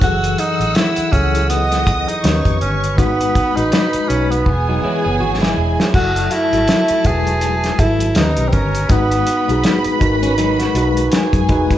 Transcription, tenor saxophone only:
0, 0, Header, 1, 2, 480
1, 0, Start_track
1, 0, Tempo, 740741
1, 8, Time_signature, 4, 2, 24, 8
1, 7633, End_track
2, 0, Start_track
2, 0, Title_t, "Tenor saxophone"
2, 0, Program_c, 0, 66
2, 21, Note_on_c, 0, 66, 111
2, 253, Note_on_c, 0, 63, 95
2, 263, Note_off_c, 0, 66, 0
2, 489, Note_on_c, 0, 64, 96
2, 499, Note_off_c, 0, 63, 0
2, 725, Note_on_c, 0, 61, 87
2, 735, Note_off_c, 0, 64, 0
2, 963, Note_off_c, 0, 61, 0
2, 967, Note_on_c, 0, 59, 90
2, 1348, Note_on_c, 0, 63, 92
2, 1357, Note_off_c, 0, 59, 0
2, 1686, Note_off_c, 0, 63, 0
2, 1690, Note_on_c, 0, 61, 76
2, 1930, Note_on_c, 0, 59, 93
2, 1939, Note_off_c, 0, 61, 0
2, 2306, Note_on_c, 0, 63, 88
2, 2316, Note_off_c, 0, 59, 0
2, 2646, Note_on_c, 0, 61, 81
2, 2656, Note_off_c, 0, 63, 0
2, 2790, Note_on_c, 0, 59, 71
2, 2799, Note_off_c, 0, 61, 0
2, 3609, Note_off_c, 0, 59, 0
2, 3857, Note_on_c, 0, 66, 109
2, 4093, Note_on_c, 0, 64, 92
2, 4103, Note_off_c, 0, 66, 0
2, 4578, Note_on_c, 0, 68, 107
2, 4587, Note_off_c, 0, 64, 0
2, 5048, Note_on_c, 0, 64, 90
2, 5057, Note_off_c, 0, 68, 0
2, 5295, Note_on_c, 0, 63, 84
2, 5304, Note_off_c, 0, 64, 0
2, 5500, Note_on_c, 0, 60, 58
2, 5509, Note_off_c, 0, 63, 0
2, 5528, Note_on_c, 0, 61, 82
2, 5538, Note_off_c, 0, 60, 0
2, 5774, Note_on_c, 0, 59, 87
2, 5783, Note_off_c, 0, 61, 0
2, 6490, Note_off_c, 0, 59, 0
2, 7633, End_track
0, 0, End_of_file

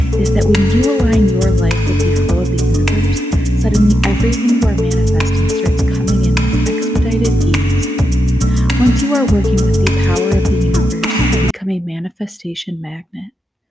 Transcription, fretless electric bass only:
0, 0, Header, 1, 2, 480
1, 0, Start_track
1, 0, Key_signature, 2, "minor"
1, 0, Tempo, 582524
1, 1892, Time_signature, 4, 2, 24, 8
1, 9480, End_track
2, 0, Start_track
2, 0, Title_t, "Fretless electric bass"
2, 0, Program_c, 0, 35
2, 0, Note_on_c, 0, 35, 89
2, 339, Note_off_c, 0, 35, 0
2, 339, Note_on_c, 0, 30, 77
2, 648, Note_off_c, 0, 30, 0
2, 820, Note_on_c, 0, 35, 80
2, 1168, Note_off_c, 0, 35, 0
2, 1168, Note_on_c, 0, 33, 72
2, 1537, Note_off_c, 0, 33, 0
2, 1537, Note_on_c, 0, 30, 94
2, 1847, Note_off_c, 0, 30, 0
2, 1890, Note_on_c, 0, 35, 82
2, 2255, Note_off_c, 0, 35, 0
2, 2255, Note_on_c, 0, 30, 73
2, 2566, Note_off_c, 0, 30, 0
2, 2741, Note_on_c, 0, 35, 82
2, 3049, Note_off_c, 0, 35, 0
2, 3082, Note_on_c, 0, 35, 73
2, 3408, Note_off_c, 0, 35, 0
2, 3454, Note_on_c, 0, 35, 81
2, 3541, Note_off_c, 0, 35, 0
2, 3811, Note_on_c, 0, 35, 86
2, 4177, Note_off_c, 0, 35, 0
2, 4177, Note_on_c, 0, 30, 74
2, 4487, Note_off_c, 0, 30, 0
2, 4662, Note_on_c, 0, 35, 79
2, 4969, Note_off_c, 0, 35, 0
2, 5012, Note_on_c, 0, 35, 71
2, 5332, Note_off_c, 0, 35, 0
2, 5380, Note_on_c, 0, 35, 89
2, 5464, Note_off_c, 0, 35, 0
2, 5730, Note_on_c, 0, 35, 87
2, 6098, Note_off_c, 0, 35, 0
2, 6098, Note_on_c, 0, 30, 75
2, 6408, Note_off_c, 0, 30, 0
2, 6583, Note_on_c, 0, 35, 77
2, 6890, Note_off_c, 0, 35, 0
2, 6928, Note_on_c, 0, 35, 76
2, 7251, Note_off_c, 0, 35, 0
2, 7299, Note_on_c, 0, 35, 86
2, 7384, Note_off_c, 0, 35, 0
2, 7650, Note_on_c, 0, 35, 97
2, 8019, Note_off_c, 0, 35, 0
2, 8019, Note_on_c, 0, 30, 76
2, 8328, Note_off_c, 0, 30, 0
2, 8501, Note_on_c, 0, 35, 82
2, 8809, Note_off_c, 0, 35, 0
2, 8845, Note_on_c, 0, 35, 83
2, 8948, Note_off_c, 0, 35, 0
2, 9217, Note_on_c, 0, 35, 81
2, 9480, Note_off_c, 0, 35, 0
2, 9480, End_track
0, 0, End_of_file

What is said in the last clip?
is that when you align your life with the flow of the universe, suddenly everything you are manifesting starts coming in with expedited ease. Once you are working with the power of the universe, you become a manifestation magnet.